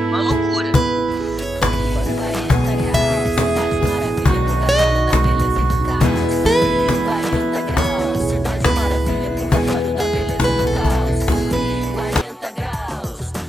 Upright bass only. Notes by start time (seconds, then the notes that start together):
Already playing: G#2
1.62 G#1
2.06 A1
2.49 B1
2.93 B2
4.25 B1
5.12 B1
5.57 B1
6.01 E2
6.45 E3
8.20 B1
8.64 C#2
9.09 D#2
9.53 E2
10.40 B1
10.83 B1